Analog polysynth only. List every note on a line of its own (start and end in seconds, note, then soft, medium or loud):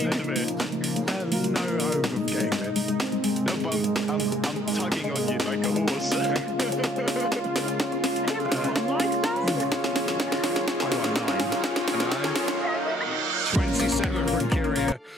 0.12 1.29 A#3 medium
0.12 1.29 F4 medium
0.12 1.29 A#4 medium
1.32 1.53 A#3 medium
1.32 1.53 F4 medium
1.32 1.53 A#4 medium
1.56 2.01 A#3 loud
1.56 2.01 F4 medium
1.56 2.01 A#4 loud
2.04 3.21 G#3 medium
2.04 3.21 D#4 medium
2.04 3.21 G#4 medium
3.24 3.45 G#3 medium
3.24 3.45 D#4 medium
3.24 3.45 G#4 medium
3.48 3.93 G#3 medium
3.48 3.93 D#4 medium
3.48 3.93 G#4 loud
3.96 5.13 G#3 medium
3.96 5.13 D#4 medium
3.96 5.13 G#4 medium
5.16 5.37 G#3 medium
5.16 5.37 D#4 medium
5.16 5.37 G#4 medium
5.40 5.85 G#3 medium
5.40 5.85 D#4 medium
5.40 5.85 G#4 loud
5.88 6.82 C#4 medium
5.88 6.82 G#4 medium
5.88 6.82 C#5 medium
6.84 7.78 C#4 medium
6.84 7.78 G#4 medium
6.84 7.78 C#5 medium
7.80 8.74 C#4 medium
7.80 8.74 G#4 medium
7.80 8.74 C#5 medium
8.76 9.70 C#4 medium
8.76 9.70 G#4 medium
8.76 9.70 C#5 medium
9.72 10.18 C#4 medium
9.72 10.18 G#4 medium
9.72 10.18 C#5 medium
10.20 10.66 C#4 medium
10.20 10.66 G#4 medium
10.20 10.66 C#5 medium
10.68 11.14 C#4 medium
10.68 11.14 G#4 medium
10.68 11.14 C#5 medium
11.16 11.62 C#4 medium
11.16 11.62 G#4 medium
11.16 11.62 C#5 medium
11.64 11.86 C#4 medium
11.64 11.86 G#4 medium
11.64 11.86 C#5 medium
11.88 12.10 C#4 medium
11.88 12.10 G#4 medium
11.88 12.10 C#5 medium
12.12 12.34 C#4 medium
12.12 12.34 G#4 medium
12.12 12.34 C#5 medium
12.36 12.58 C#4 medium
12.36 12.58 G#4 medium
12.36 12.58 C#5 medium
13.56 14.73 A#3 medium
13.56 14.73 F4 medium
13.56 14.73 A#4 medium
14.76 14.92 A#3 medium
14.76 14.92 F4 medium
14.76 14.92 A#4 medium